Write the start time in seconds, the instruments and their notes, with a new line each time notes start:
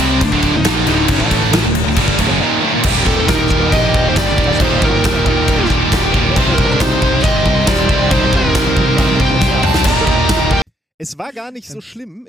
Already playing: lead electric guitar C4
0.00 picked electric bass C2, distorted electric guitar C3 G3 C4
0.21 distorted electric guitar D2 A2, lead electric guitar D4, kick, crash
0.32 picked electric bass D1, distorted electric guitar D2 A2 D3, kick
0.42 kick, crash
0.54 picked electric bass D1, distorted electric guitar D2 A2, lead electric guitar D#4
0.64 picked electric bass A#1, distorted electric guitar A#2 F3 A#3, snare, crash
0.85 picked electric bass D1, distorted electric guitar D2 A2 D3, lead electric guitar D#4, crash
1.08 picked electric bass F#1, distorted electric guitar F#2 C#3, kick, crash
1.19 picked electric bass A1, distorted electric guitar A2 E3 A3, kick
1.25 distorted electric guitar A3
1.31 kick, crash
1.53 snare, crash
1.62 picked electric bass D1, distorted electric guitar D2 A2
1.67 distorted electric guitar A2
1.75 crash
1.84 picked electric bass D1, distorted electric guitar D2 A2
1.88 distorted electric guitar D2 A2
1.95 picked electric bass G1, distorted electric guitar G2 D3 G3, kick, crash
2.08 kick
2.17 picked electric bass D1, distorted electric guitar D2 A2, kick, crash
2.29 picked electric bass F#1, distorted electric guitar F#2 C#3
2.40 distorted electric guitar D#2 A#2 D#3
2.62 distorted electric guitar D2 A2
2.73 distorted electric guitar D#2 A#2
2.82 picked electric bass D#1, distorted electric guitar D#2 G3 G4, overdriven electric guitar D#2 A#2 D#3, kick, crash, china
2.86 distorted electric guitar A#2 D#3 G3
2.90 distorted electric guitar G4
2.98 distorted electric guitar G3 G4
3.04 picked electric bass D#1, distorted electric guitar G3 G4, lead electric guitar C4 A4, kick
3.12 distorted electric guitar G3 G4
3.19 distorted electric guitar G3 G4
3.27 picked electric bass D#1, distorted electric guitar G3 G4, lead electric guitar D#4 A#4, kick, snare, china
3.34 distorted electric guitar G3 G4
3.42 distorted electric guitar G3 G4
3.50 picked electric bass D#1, overdriven electric guitar D#2 A#2 D#3, distorted electric guitar G3 G4, kick
3.58 distorted electric guitar G3 G4
3.65 distorted electric guitar G3 G4
3.72 picked electric bass A#1, distorted electric guitar G3 G4, lead electric guitar G4 D#5, kick, china
3.82 distorted electric guitar G3 G4
3.89 distorted electric guitar G3 G4
3.94 picked electric bass D#1, distorted electric guitar G3 G4, kick
4.03 distorted electric guitar G3 G4
4.09 distorted electric guitar G3, lead electric guitar D#4 C5
4.13 picked electric bass G1, overdriven electric guitar D#2 A#2, distorted electric guitar G4, kick, snare, china
4.18 overdriven electric guitar D#3, distorted electric guitar G3 G4, lead electric guitar G4 D5
4.27 distorted electric guitar G3 G4
4.34 picked electric bass D#1, distorted electric guitar D#3 G3 G4, kick
4.39 distorted electric guitar D#2 A#2 G3
4.44 distorted electric guitar G4
4.50 distorted electric guitar G3 G4
4.59 picked electric bass D#1, overdriven electric guitar D#2 A#2 D#3, distorted electric guitar D#2 G3 G4, lead electric guitar D#4 C5, kick, china
4.63 distorted electric guitar A#2 D#3 G3
4.68 distorted electric guitar G4
4.74 distorted electric guitar G3 G4
4.81 picked electric bass G1, distorted electric guitar G3 G4, lead electric guitar D#4 A#4, kick
4.88 distorted electric guitar G3 G4
4.97 distorted electric guitar G3 G4
5.04 picked electric bass D#1, distorted electric guitar G3 G4, kick, snare, china
5.12 distorted electric guitar G3 G4
5.20 distorted electric guitar G3 G4
5.26 picked electric bass D#1, overdriven electric guitar D#2 A#2 D#3, distorted electric guitar G3 G4, kick
5.35 distorted electric guitar G3 G4
5.43 distorted electric guitar G3 G4
5.48 picked electric bass D#1, distorted electric guitar G3 G4, kick, china
5.58 distorted electric guitar G3 G4
5.66 distorted electric guitar G3 G4
5.70 picked electric bass D#1, distorted electric guitar G3 G4, kick
5.82 distorted electric guitar G3 G4
5.89 overdriven electric guitar D#2 A#2, distorted electric guitar G3 G4, kick, china
5.93 picked electric bass D#1, overdriven electric guitar D#3, distorted electric guitar G3, snare
5.97 distorted electric guitar G4
6.04 distorted electric guitar G3 G4
6.10 distorted electric guitar D#3 G3 G4, kick
6.15 picked electric bass D1, distorted electric guitar D#2 A#2 G3
6.20 distorted electric guitar G4
6.26 distorted electric guitar G3 G4
6.36 picked electric bass C2, distorted electric guitar C3 G3 C4 G4 C5, overdriven electric guitar C3 G3 C4 D#4, kick, china
6.44 distorted electric guitar G4 C5
6.51 distorted electric guitar G4 C5, lead electric guitar A#4
6.58 picked electric bass C2, lead electric guitar D4, distorted electric guitar G4 C5, kick
6.67 distorted electric guitar G4 C5
6.73 lead electric guitar D4 A#4, distorted electric guitar G4
6.77 lead electric guitar D#4 C5, distorted electric guitar C5, kick, china
6.81 picked electric bass C2, distorted electric guitar G4 C5, snare
6.90 distorted electric guitar G4 C5
6.97 distorted electric guitar G4 C5
7.02 picked electric bass C2, overdriven electric guitar C3 G3 C4 D#4, distorted electric guitar G4, kick
7.09 distorted electric guitar G4 C5
7.16 distorted electric guitar G4 C5
7.23 picked electric bass G1, lead electric guitar G4 D#5, distorted electric guitar G4 C5, kick, china
7.31 distorted electric guitar G4 C5
7.39 distorted electric guitar G4 C5
7.46 picked electric bass C2, distorted electric guitar C5, kick
7.50 distorted electric guitar G4
7.55 distorted electric guitar G4 C5
7.63 overdriven electric guitar C3, distorted electric guitar G4 C5, lead electric guitar G4, china
7.67 picked electric bass D#1, overdriven electric guitar G3 C4 D#4, distorted electric guitar C5, lead electric guitar D5, kick, snare
7.72 distorted electric guitar G4
7.80 distorted electric guitar G4 C5
7.87 picked electric bass C2, distorted electric guitar G3 C4 G4 C5, kick
7.92 distorted electric guitar C3 G4 C5
8.02 distorted electric guitar G4 C5
8.10 picked electric bass C2, distorted electric guitar C3 G3 C4 G4 C5, overdriven electric guitar C3 G3 C4 D#4, lead electric guitar D#4 C5, kick, china
8.19 distorted electric guitar G4 C5
8.26 distorted electric guitar G4 C5
8.33 picked electric bass D#1, lead electric guitar D#4 A#4, distorted electric guitar G4 C5, kick
8.42 distorted electric guitar G4 C5
8.49 distorted electric guitar G4 C5
8.55 picked electric bass C2, distorted electric guitar G4 C5, kick, snare, china
8.63 distorted electric guitar G4 C5
8.72 distorted electric guitar G4 C5
8.77 picked electric bass C2, overdriven electric guitar C3 G3 C4 D#4, distorted electric guitar G4 C5, kick
8.86 distorted electric guitar G4 C5
8.94 distorted electric guitar G4 C5
8.98 picked electric bass C2, kick, china
9.03 distorted electric guitar G4 C5
9.10 distorted electric guitar G4 C5
9.17 picked electric bass C2, distorted electric guitar G4 C5, lead electric guitar C5, kick
9.21 distorted electric guitar G4 C5, lead electric guitar G5
9.31 distorted electric guitar G4 C5
9.39 picked electric bass C2, overdriven electric guitar C3 G3 C4 D#4, distorted electric guitar G4 C5, kick, snare
9.47 distorted electric guitar G4 C5
9.55 distorted electric guitar G4 C5
9.62 distorted electric guitar G3 C4 G4 C5, lead electric guitar C5 A5, mid tom
9.66 picked electric bass C2, distorted electric guitar C3 G4
9.72 distorted electric guitar C5, snare
9.77 distorted electric guitar G4 C5
9.84 picked electric bass D#1, distorted electric guitar D#2 A#2 D#3 G3 G4, overdriven electric guitar D#2 A#2 D#3, lead electric guitar D#5 A#5, kick, china, crash
9.91 distorted electric guitar G3 G4
10.00 distorted electric guitar G3 G4
10.07 picked electric bass D#1, distorted electric guitar G3 G4, kick
10.15 distorted electric guitar G3 G4
10.23 distorted electric guitar G3 G4
10.29 picked electric bass D#1, distorted electric guitar G3 G4, kick, snare, china
10.39 distorted electric guitar G3 G4
10.46 distorted electric guitar G3 G4
10.51 picked electric bass D#1, overdriven electric guitar D#2 A#2 D#3, distorted electric guitar G3 G4, lead electric guitar A#4 G5, kick